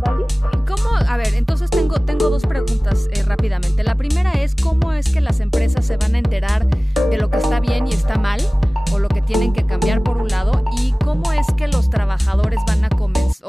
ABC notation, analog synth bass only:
X:1
M:4/4
L:1/16
Q:"Swing 16ths" 1/4=126
K:Gm
V:1 name="Analog synth bass" clef=bass
z2 G,,,2 z2 G,,, G,,,2 z G,,,2 z2 G,,,2 | z2 G,,,2 z2 G,,, G,,,2 z G,,,2 z2 G,,,2 | z2 C,,2 z2 C,, C,,2 z C,,2 z2 C,,2 | z2 C,,2 z2 C,, C,,2 z B,,,2 z2 G,,,2 |
z2 G,,,2 z2 G,,, G,,,2 z G,,,2 z2 G,,,2 | z2 G,,,2 z2 G,,, G,,,2 z G,,,2 z2 G,,,2 | z2 C,,2 z2 C,, C,,2 z C,,2 z2 C,,2 |]